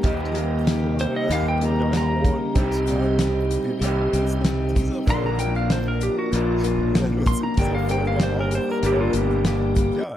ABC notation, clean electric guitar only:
X:1
M:4/4
L:1/8
Q:1/4=96
K:Cm
V:1 name="Clean electric guitar"
[E,G,B,EG]4 [E,G,B,EG]4 | [C,G,CEG]4 [C,G,CEG]4 | [B,,D,F,B,DB]4 [B,,D,F,B,DB]4 | [G,,D,G,B,DB]4 [G,,D,G,B,DB]4 |]